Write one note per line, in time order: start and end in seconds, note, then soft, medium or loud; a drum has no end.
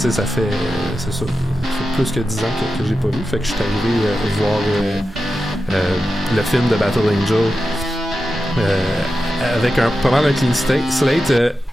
0.00 0.13 C3 medium
0.00 0.13 G3 medium
0.15 0.50 C3 medium
0.15 0.49 G3 medium
0.51 0.87 F2 medium
0.51 0.87 C3 loud
0.51 0.88 F3 loud
0.88 1.23 F2 medium
0.88 1.23 C3 medium
1.27 1.61 F2 medium
1.27 1.61 C3 medium
1.63 1.99 F2 medium
1.63 2.00 C3 medium
1.63 2.00 F3 loud
2.02 2.35 F2 medium
2.02 2.35 C3 medium
2.38 2.73 F2 medium
2.38 2.73 C3 medium
2.38 2.74 F3 loud
2.75 3.09 F2 medium
2.75 3.09 C3 medium
3.13 3.47 F2 medium
3.13 3.47 C3 medium
3.49 4.22 G2 loud
3.49 4.24 D3 loud
3.49 4.25 G3 loud
3.49 4.25 B3 loud
3.49 4.25 D4 loud
4.24 4.98 G2 medium
4.24 4.58 D3 medium
4.24 4.61 G3 loud
4.24 4.61 B3 medium
4.24 4.62 D4 medium
4.59 4.79 D3 medium
4.59 4.80 G3 medium
4.59 4.79 B3 medium
4.59 4.78 D4 medium
4.79 muted distorted electric guitar stroke medium
5.16 5.34 G3 medium
5.16 5.34 B3 medium
5.16 5.35 D4 medium
5.33 5.52 D3 medium
5.33 5.53 G3 medium
5.33 5.52 B3 medium
5.33 5.52 D4 medium
5.53 muted distorted electric guitar stroke medium
5.70 6.43 G2 medium
5.70 6.07 D3 medium
5.70 6.08 G3 loud
5.70 6.09 B3 loud
5.70 6.10 D4 loud
6.08 6.44 D3 medium
6.08 6.28 G3 medium
6.08 6.26 B3 loud
6.08 6.24 D4 medium
6.26 6.46 G3 medium
6.26 6.44 B3 medium
6.26 6.43 D4 medium
6.46 7.18 E3 medium
6.46 7.20 G3 loud
6.46 7.20 B3 loud
6.46 7.21 E4 loud
7.19 7.54 E3 medium
7.19 7.56 G3 medium
7.19 7.56 B3 medium
7.19 7.57 E4 medium
7.56 8.13 E3 medium
7.56 7.77 G3 medium
7.56 7.75 B3 medium
7.56 7.75 E4 medium
7.76 muted distorted electric guitar stroke medium
8.12 8.33 G3 medium
8.12 8.33 B3 medium
8.12 8.34 E4 medium
8.32 8.65 E3 medium
8.32 8.51 G3 medium
8.32 8.51 B3 medium
8.32 8.50 E4 loud
8.51 muted distorted electric guitar stroke medium
8.66 9.02 E3 loud
8.66 9.04 G3 loud
8.66 9.05 B3 loud
8.66 9.06 E4 loud
9.04 9.40 E3 medium
9.04 9.26 G3 medium
9.04 9.24 B3 medium
9.04 9.22 E4 medium
9.23 9.43 G3 medium
9.23 9.41 B3 medium
9.23 9.41 E4 medium
9.41 10.15 C3 medium
9.41 10.17 G3 loud
9.41 10.16 C4 loud
9.41 10.19 D#4 loud
10.16 10.50 C3 loud
10.16 10.52 G3 loud
10.16 10.53 C4 loud
10.16 10.54 D#4 loud
10.52 11.09 C3 medium
10.52 10.72 G3 medium
10.52 10.71 C4 medium
10.52 10.71 D#4 medium
10.72 muted distorted electric guitar stroke medium
11.07 11.27 G3 medium
11.07 11.27 C4 medium
11.07 11.27 D#4 medium
11.26 11.38 C3 medium
11.26 11.38 G3 medium
11.26 11.38 C4 medium
11.26 11.38 D#4 medium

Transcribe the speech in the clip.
sais, ça fait, euh, c'est ça, ça fait plus que 10 ans que, que j'ai pas vu. Fait que je suis arrivé euh, voir euh, euh, le film de Battle Angel avec un pas mal un clean slate.